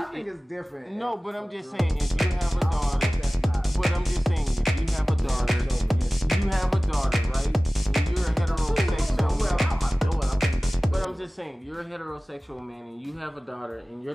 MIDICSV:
0, 0, Header, 1, 3, 480
1, 0, Start_track
1, 0, Key_signature, -4, "minor"
1, 0, Tempo, 410959
1, 2095, Time_signature, 4, 2, 24, 8
1, 12903, End_track
2, 0, Start_track
2, 0, Title_t, "Analog synth bass"
2, 0, Program_c, 0, 38
2, 2215, Note_on_c, 0, 29, 88
2, 2293, Note_off_c, 0, 29, 0
2, 2335, Note_on_c, 0, 29, 98
2, 2413, Note_off_c, 0, 29, 0
2, 2455, Note_on_c, 0, 29, 90
2, 2533, Note_off_c, 0, 29, 0
2, 2695, Note_on_c, 0, 29, 84
2, 2773, Note_off_c, 0, 29, 0
2, 2815, Note_on_c, 0, 29, 99
2, 2893, Note_off_c, 0, 29, 0
2, 2935, Note_on_c, 0, 29, 91
2, 3013, Note_off_c, 0, 29, 0
2, 3175, Note_on_c, 0, 29, 86
2, 3253, Note_off_c, 0, 29, 0
2, 3295, Note_on_c, 0, 29, 100
2, 3373, Note_off_c, 0, 29, 0
2, 3415, Note_on_c, 0, 29, 91
2, 3493, Note_off_c, 0, 29, 0
2, 3655, Note_on_c, 0, 29, 88
2, 3733, Note_off_c, 0, 29, 0
2, 3775, Note_on_c, 0, 29, 103
2, 3853, Note_off_c, 0, 29, 0
2, 3895, Note_on_c, 0, 29, 92
2, 3973, Note_off_c, 0, 29, 0
2, 4135, Note_on_c, 0, 31, 91
2, 4213, Note_off_c, 0, 31, 0
2, 4255, Note_on_c, 0, 31, 100
2, 4333, Note_off_c, 0, 31, 0
2, 4375, Note_on_c, 0, 31, 91
2, 4453, Note_off_c, 0, 31, 0
2, 4615, Note_on_c, 0, 29, 87
2, 4692, Note_off_c, 0, 29, 0
2, 4735, Note_on_c, 0, 29, 98
2, 4813, Note_off_c, 0, 29, 0
2, 4855, Note_on_c, 0, 29, 93
2, 4933, Note_off_c, 0, 29, 0
2, 5095, Note_on_c, 0, 27, 88
2, 5173, Note_off_c, 0, 27, 0
2, 5215, Note_on_c, 0, 27, 98
2, 5293, Note_off_c, 0, 27, 0
2, 5335, Note_on_c, 0, 27, 92
2, 5413, Note_off_c, 0, 27, 0
2, 5575, Note_on_c, 0, 32, 84
2, 5653, Note_off_c, 0, 32, 0
2, 5695, Note_on_c, 0, 32, 97
2, 5773, Note_off_c, 0, 32, 0
2, 5815, Note_on_c, 0, 32, 95
2, 5893, Note_off_c, 0, 32, 0
2, 6055, Note_on_c, 0, 29, 89
2, 6133, Note_off_c, 0, 29, 0
2, 6175, Note_on_c, 0, 29, 101
2, 6253, Note_off_c, 0, 29, 0
2, 6295, Note_on_c, 0, 29, 89
2, 6373, Note_off_c, 0, 29, 0
2, 6535, Note_on_c, 0, 29, 86
2, 6613, Note_off_c, 0, 29, 0
2, 6655, Note_on_c, 0, 29, 99
2, 6733, Note_off_c, 0, 29, 0
2, 6775, Note_on_c, 0, 29, 91
2, 6852, Note_off_c, 0, 29, 0
2, 7015, Note_on_c, 0, 29, 85
2, 7093, Note_off_c, 0, 29, 0
2, 7135, Note_on_c, 0, 29, 97
2, 7213, Note_off_c, 0, 29, 0
2, 7256, Note_on_c, 0, 29, 93
2, 7333, Note_off_c, 0, 29, 0
2, 7496, Note_on_c, 0, 29, 86
2, 7573, Note_off_c, 0, 29, 0
2, 7616, Note_on_c, 0, 29, 99
2, 7693, Note_off_c, 0, 29, 0
2, 7736, Note_on_c, 0, 29, 94
2, 7813, Note_off_c, 0, 29, 0
2, 7976, Note_on_c, 0, 31, 90
2, 8053, Note_off_c, 0, 31, 0
2, 8095, Note_on_c, 0, 31, 100
2, 8173, Note_off_c, 0, 31, 0
2, 8215, Note_on_c, 0, 31, 89
2, 8293, Note_off_c, 0, 31, 0
2, 8455, Note_on_c, 0, 29, 85
2, 8533, Note_off_c, 0, 29, 0
2, 8576, Note_on_c, 0, 29, 101
2, 8653, Note_off_c, 0, 29, 0
2, 8696, Note_on_c, 0, 29, 92
2, 8773, Note_off_c, 0, 29, 0
2, 8936, Note_on_c, 0, 27, 87
2, 9013, Note_off_c, 0, 27, 0
2, 9056, Note_on_c, 0, 32, 101
2, 9133, Note_off_c, 0, 32, 0
2, 9176, Note_on_c, 0, 32, 94
2, 9253, Note_off_c, 0, 32, 0
2, 9415, Note_on_c, 0, 34, 85
2, 9493, Note_off_c, 0, 34, 0
2, 9535, Note_on_c, 0, 34, 99
2, 9613, Note_off_c, 0, 34, 0
2, 9656, Note_on_c, 0, 34, 96
2, 9733, Note_off_c, 0, 34, 0
2, 9895, Note_on_c, 0, 29, 88
2, 9973, Note_off_c, 0, 29, 0
2, 10015, Note_on_c, 0, 29, 101
2, 10093, Note_off_c, 0, 29, 0
2, 10135, Note_on_c, 0, 29, 88
2, 10213, Note_off_c, 0, 29, 0
2, 10375, Note_on_c, 0, 29, 85
2, 10453, Note_off_c, 0, 29, 0
2, 10495, Note_on_c, 0, 29, 101
2, 10573, Note_off_c, 0, 29, 0
2, 10615, Note_on_c, 0, 29, 95
2, 10693, Note_off_c, 0, 29, 0
2, 10855, Note_on_c, 0, 29, 87
2, 10933, Note_off_c, 0, 29, 0
2, 10975, Note_on_c, 0, 29, 96
2, 11053, Note_off_c, 0, 29, 0
2, 11095, Note_on_c, 0, 29, 95
2, 11173, Note_off_c, 0, 29, 0
2, 11335, Note_on_c, 0, 29, 85
2, 11413, Note_off_c, 0, 29, 0
2, 11455, Note_on_c, 0, 29, 101
2, 11533, Note_off_c, 0, 29, 0
2, 11575, Note_on_c, 0, 29, 94
2, 11653, Note_off_c, 0, 29, 0
2, 11815, Note_on_c, 0, 31, 88
2, 11893, Note_off_c, 0, 31, 0
2, 11935, Note_on_c, 0, 31, 100
2, 12013, Note_off_c, 0, 31, 0
2, 12055, Note_on_c, 0, 31, 92
2, 12133, Note_off_c, 0, 31, 0
2, 12295, Note_on_c, 0, 29, 84
2, 12373, Note_off_c, 0, 29, 0
2, 12415, Note_on_c, 0, 29, 98
2, 12493, Note_off_c, 0, 29, 0
2, 12535, Note_on_c, 0, 29, 94
2, 12613, Note_off_c, 0, 29, 0
2, 12775, Note_on_c, 0, 27, 87
2, 12853, Note_off_c, 0, 27, 0
2, 12903, End_track
3, 0, Start_track
3, 0, Title_t, "Drums"
3, 2095, Note_on_c, 9, 36, 115
3, 2096, Note_on_c, 9, 42, 68
3, 2212, Note_off_c, 9, 36, 0
3, 2212, Note_off_c, 9, 42, 0
3, 2215, Note_on_c, 9, 42, 70
3, 2332, Note_off_c, 9, 42, 0
3, 2335, Note_on_c, 9, 46, 105
3, 2452, Note_off_c, 9, 46, 0
3, 2455, Note_on_c, 9, 42, 68
3, 2572, Note_off_c, 9, 42, 0
3, 2575, Note_on_c, 9, 36, 126
3, 2575, Note_on_c, 9, 39, 125
3, 2575, Note_on_c, 9, 42, 71
3, 2692, Note_off_c, 9, 36, 0
3, 2692, Note_off_c, 9, 39, 0
3, 2692, Note_off_c, 9, 42, 0
3, 2695, Note_on_c, 9, 42, 67
3, 2812, Note_off_c, 9, 42, 0
3, 2815, Note_on_c, 9, 46, 107
3, 2932, Note_off_c, 9, 46, 0
3, 2935, Note_on_c, 9, 42, 70
3, 3052, Note_off_c, 9, 42, 0
3, 3055, Note_on_c, 9, 36, 120
3, 3055, Note_on_c, 9, 42, 70
3, 3172, Note_off_c, 9, 36, 0
3, 3172, Note_off_c, 9, 42, 0
3, 3175, Note_on_c, 9, 46, 61
3, 3292, Note_off_c, 9, 46, 0
3, 3295, Note_on_c, 9, 46, 108
3, 3412, Note_off_c, 9, 46, 0
3, 3415, Note_on_c, 9, 42, 68
3, 3532, Note_off_c, 9, 42, 0
3, 3535, Note_on_c, 9, 36, 121
3, 3536, Note_on_c, 9, 39, 126
3, 3536, Note_on_c, 9, 42, 67
3, 3652, Note_off_c, 9, 36, 0
3, 3652, Note_off_c, 9, 39, 0
3, 3652, Note_off_c, 9, 42, 0
3, 3655, Note_on_c, 9, 42, 72
3, 3772, Note_off_c, 9, 42, 0
3, 3775, Note_on_c, 9, 46, 103
3, 3892, Note_off_c, 9, 46, 0
3, 3895, Note_on_c, 9, 42, 66
3, 4012, Note_off_c, 9, 42, 0
3, 4015, Note_on_c, 9, 36, 119
3, 4015, Note_on_c, 9, 42, 66
3, 4132, Note_off_c, 9, 36, 0
3, 4132, Note_off_c, 9, 42, 0
3, 4135, Note_on_c, 9, 42, 71
3, 4252, Note_off_c, 9, 42, 0
3, 4255, Note_on_c, 9, 46, 111
3, 4372, Note_off_c, 9, 46, 0
3, 4375, Note_on_c, 9, 42, 66
3, 4492, Note_off_c, 9, 42, 0
3, 4495, Note_on_c, 9, 36, 127
3, 4495, Note_on_c, 9, 39, 127
3, 4495, Note_on_c, 9, 42, 70
3, 4612, Note_off_c, 9, 36, 0
3, 4612, Note_off_c, 9, 39, 0
3, 4612, Note_off_c, 9, 42, 0
3, 4615, Note_on_c, 9, 42, 67
3, 4732, Note_off_c, 9, 42, 0
3, 4735, Note_on_c, 9, 46, 105
3, 4852, Note_off_c, 9, 46, 0
3, 4855, Note_on_c, 9, 42, 69
3, 4972, Note_off_c, 9, 42, 0
3, 4975, Note_on_c, 9, 36, 124
3, 4975, Note_on_c, 9, 42, 63
3, 5092, Note_off_c, 9, 36, 0
3, 5092, Note_off_c, 9, 42, 0
3, 5095, Note_on_c, 9, 46, 62
3, 5212, Note_off_c, 9, 46, 0
3, 5215, Note_on_c, 9, 46, 108
3, 5332, Note_off_c, 9, 46, 0
3, 5335, Note_on_c, 9, 42, 65
3, 5452, Note_off_c, 9, 42, 0
3, 5455, Note_on_c, 9, 36, 126
3, 5455, Note_on_c, 9, 39, 122
3, 5455, Note_on_c, 9, 42, 66
3, 5572, Note_off_c, 9, 36, 0
3, 5572, Note_off_c, 9, 39, 0
3, 5572, Note_off_c, 9, 42, 0
3, 5576, Note_on_c, 9, 42, 70
3, 5692, Note_off_c, 9, 42, 0
3, 5696, Note_on_c, 9, 46, 106
3, 5812, Note_off_c, 9, 46, 0
3, 5816, Note_on_c, 9, 42, 67
3, 5933, Note_off_c, 9, 42, 0
3, 5935, Note_on_c, 9, 36, 123
3, 5936, Note_on_c, 9, 42, 63
3, 6052, Note_off_c, 9, 36, 0
3, 6052, Note_off_c, 9, 42, 0
3, 6055, Note_on_c, 9, 42, 65
3, 6172, Note_off_c, 9, 42, 0
3, 6175, Note_on_c, 9, 46, 113
3, 6292, Note_off_c, 9, 46, 0
3, 6296, Note_on_c, 9, 42, 63
3, 6412, Note_off_c, 9, 42, 0
3, 6415, Note_on_c, 9, 36, 127
3, 6416, Note_on_c, 9, 39, 123
3, 6416, Note_on_c, 9, 42, 66
3, 6532, Note_off_c, 9, 36, 0
3, 6532, Note_off_c, 9, 39, 0
3, 6532, Note_off_c, 9, 42, 0
3, 6535, Note_on_c, 9, 42, 63
3, 6652, Note_off_c, 9, 42, 0
3, 6656, Note_on_c, 9, 46, 108
3, 6772, Note_off_c, 9, 46, 0
3, 6776, Note_on_c, 9, 42, 64
3, 6892, Note_off_c, 9, 42, 0
3, 6895, Note_on_c, 9, 36, 127
3, 6896, Note_on_c, 9, 42, 63
3, 7012, Note_off_c, 9, 36, 0
3, 7012, Note_off_c, 9, 42, 0
3, 7016, Note_on_c, 9, 46, 61
3, 7132, Note_off_c, 9, 46, 0
3, 7135, Note_on_c, 9, 46, 112
3, 7252, Note_off_c, 9, 46, 0
3, 7255, Note_on_c, 9, 42, 63
3, 7372, Note_off_c, 9, 42, 0
3, 7375, Note_on_c, 9, 36, 127
3, 7376, Note_on_c, 9, 39, 123
3, 7376, Note_on_c, 9, 42, 62
3, 7492, Note_off_c, 9, 36, 0
3, 7492, Note_off_c, 9, 39, 0
3, 7492, Note_off_c, 9, 42, 0
3, 7496, Note_on_c, 9, 42, 67
3, 7612, Note_off_c, 9, 42, 0
3, 7615, Note_on_c, 9, 46, 109
3, 7732, Note_off_c, 9, 46, 0
3, 7735, Note_on_c, 9, 42, 64
3, 7852, Note_off_c, 9, 42, 0
3, 7855, Note_on_c, 9, 36, 121
3, 7855, Note_on_c, 9, 42, 60
3, 7972, Note_off_c, 9, 36, 0
3, 7972, Note_off_c, 9, 42, 0
3, 7976, Note_on_c, 9, 42, 64
3, 8092, Note_off_c, 9, 42, 0
3, 8096, Note_on_c, 9, 46, 108
3, 8212, Note_off_c, 9, 46, 0
3, 8215, Note_on_c, 9, 42, 65
3, 8332, Note_off_c, 9, 42, 0
3, 8335, Note_on_c, 9, 36, 127
3, 8336, Note_on_c, 9, 39, 120
3, 8336, Note_on_c, 9, 42, 65
3, 8452, Note_off_c, 9, 36, 0
3, 8452, Note_off_c, 9, 39, 0
3, 8452, Note_off_c, 9, 42, 0
3, 8456, Note_on_c, 9, 42, 64
3, 8572, Note_off_c, 9, 42, 0
3, 8576, Note_on_c, 9, 46, 110
3, 8693, Note_off_c, 9, 46, 0
3, 8696, Note_on_c, 9, 42, 64
3, 8813, Note_off_c, 9, 42, 0
3, 8815, Note_on_c, 9, 36, 127
3, 8816, Note_on_c, 9, 42, 60
3, 8932, Note_off_c, 9, 36, 0
3, 8933, Note_off_c, 9, 42, 0
3, 8936, Note_on_c, 9, 46, 62
3, 9053, Note_off_c, 9, 46, 0
3, 9056, Note_on_c, 9, 46, 110
3, 9172, Note_off_c, 9, 46, 0
3, 9175, Note_on_c, 9, 42, 62
3, 9292, Note_off_c, 9, 42, 0
3, 9295, Note_on_c, 9, 36, 124
3, 9296, Note_on_c, 9, 39, 116
3, 9296, Note_on_c, 9, 42, 62
3, 9412, Note_off_c, 9, 36, 0
3, 9412, Note_off_c, 9, 39, 0
3, 9412, Note_off_c, 9, 42, 0
3, 9415, Note_on_c, 9, 42, 64
3, 9532, Note_off_c, 9, 42, 0
3, 9535, Note_on_c, 9, 46, 103
3, 9652, Note_off_c, 9, 46, 0
3, 9655, Note_on_c, 9, 42, 61
3, 9772, Note_off_c, 9, 42, 0
3, 9775, Note_on_c, 9, 36, 115
3, 9775, Note_on_c, 9, 37, 41
3, 9775, Note_on_c, 9, 42, 64
3, 9892, Note_off_c, 9, 36, 0
3, 9892, Note_off_c, 9, 37, 0
3, 9892, Note_off_c, 9, 42, 0
3, 9895, Note_on_c, 9, 42, 63
3, 10012, Note_off_c, 9, 42, 0
3, 10015, Note_on_c, 9, 46, 107
3, 10132, Note_off_c, 9, 46, 0
3, 10135, Note_on_c, 9, 42, 62
3, 10252, Note_off_c, 9, 42, 0
3, 10255, Note_on_c, 9, 36, 124
3, 10255, Note_on_c, 9, 39, 118
3, 10255, Note_on_c, 9, 42, 66
3, 10372, Note_off_c, 9, 36, 0
3, 10372, Note_off_c, 9, 39, 0
3, 10372, Note_off_c, 9, 42, 0
3, 10375, Note_on_c, 9, 37, 87
3, 10375, Note_on_c, 9, 42, 65
3, 10492, Note_off_c, 9, 37, 0
3, 10492, Note_off_c, 9, 42, 0
3, 10495, Note_on_c, 9, 46, 109
3, 10612, Note_off_c, 9, 46, 0
3, 10615, Note_on_c, 9, 42, 65
3, 10731, Note_off_c, 9, 42, 0
3, 10735, Note_on_c, 9, 36, 120
3, 10735, Note_on_c, 9, 42, 61
3, 10852, Note_off_c, 9, 36, 0
3, 10852, Note_off_c, 9, 42, 0
3, 10855, Note_on_c, 9, 46, 60
3, 10972, Note_off_c, 9, 46, 0
3, 10975, Note_on_c, 9, 46, 106
3, 11092, Note_off_c, 9, 46, 0
3, 11095, Note_on_c, 9, 37, 41
3, 11095, Note_on_c, 9, 42, 64
3, 11212, Note_off_c, 9, 37, 0
3, 11212, Note_off_c, 9, 42, 0
3, 11215, Note_on_c, 9, 36, 121
3, 11215, Note_on_c, 9, 39, 110
3, 11215, Note_on_c, 9, 42, 65
3, 11332, Note_off_c, 9, 36, 0
3, 11332, Note_off_c, 9, 39, 0
3, 11332, Note_off_c, 9, 42, 0
3, 11335, Note_on_c, 9, 42, 67
3, 11452, Note_off_c, 9, 42, 0
3, 11455, Note_on_c, 9, 46, 103
3, 11572, Note_off_c, 9, 46, 0
3, 11575, Note_on_c, 9, 42, 61
3, 11692, Note_off_c, 9, 42, 0
3, 11695, Note_on_c, 9, 36, 115
3, 11695, Note_on_c, 9, 37, 82
3, 11695, Note_on_c, 9, 42, 63
3, 11812, Note_off_c, 9, 36, 0
3, 11812, Note_off_c, 9, 37, 0
3, 11812, Note_off_c, 9, 42, 0
3, 11815, Note_on_c, 9, 42, 67
3, 11932, Note_off_c, 9, 42, 0
3, 11935, Note_on_c, 9, 46, 99
3, 12052, Note_off_c, 9, 46, 0
3, 12055, Note_on_c, 9, 42, 63
3, 12172, Note_off_c, 9, 42, 0
3, 12175, Note_on_c, 9, 36, 117
3, 12175, Note_on_c, 9, 39, 118
3, 12175, Note_on_c, 9, 42, 68
3, 12292, Note_off_c, 9, 36, 0
3, 12292, Note_off_c, 9, 39, 0
3, 12292, Note_off_c, 9, 42, 0
3, 12295, Note_on_c, 9, 42, 65
3, 12412, Note_off_c, 9, 42, 0
3, 12415, Note_on_c, 9, 37, 41
3, 12415, Note_on_c, 9, 46, 102
3, 12532, Note_off_c, 9, 37, 0
3, 12532, Note_off_c, 9, 46, 0
3, 12535, Note_on_c, 9, 42, 66
3, 12652, Note_off_c, 9, 42, 0
3, 12655, Note_on_c, 9, 36, 119
3, 12655, Note_on_c, 9, 42, 66
3, 12772, Note_off_c, 9, 36, 0
3, 12772, Note_off_c, 9, 42, 0
3, 12775, Note_on_c, 9, 46, 60
3, 12892, Note_off_c, 9, 46, 0
3, 12903, End_track
0, 0, End_of_file